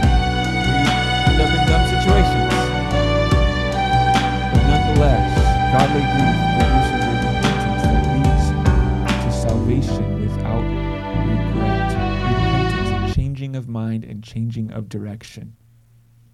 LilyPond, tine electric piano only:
\new Staff \with { instrumentName = "Tine electric piano" } { \time 4/4 \key g \major \tempo 4 = 73 << { b,4. r2 r8 | b,4. r2 r8 | b,4. r4 fis''16 e''16 d''4 | g,4. r2 r8 | } \\ { <fis b d' fis'>8 <fis b d' e'>8 <fis b d' a'>8 <fis b d' e'>8 <fis b d' fis'>8 <fis b d' fis'>8 <fis b d' fis'>8 <fis b d' fis'>8 | <g b d' fis'>8 <g b d' a'>8 <fis g b d'>8 <g b d' fis'>8 <g b d' g'>8 <g b d' a'>8 <fis g b d'>8 <fis g b d'>8 | <g b d' a'>8 <fis g b d'>8 <g b d' g'>8 <fis g b d'>8 <g b d' g'>8 <fis g b d'>8 <g b d' fis'>8 <g b d' e'>8 | <g b e'>8 <g b e'>8 <g b g'>8 <g b fis'>8 <g b e'>8 <g b fis'>8 <g b e'>8 <g b e'>8 | } >> }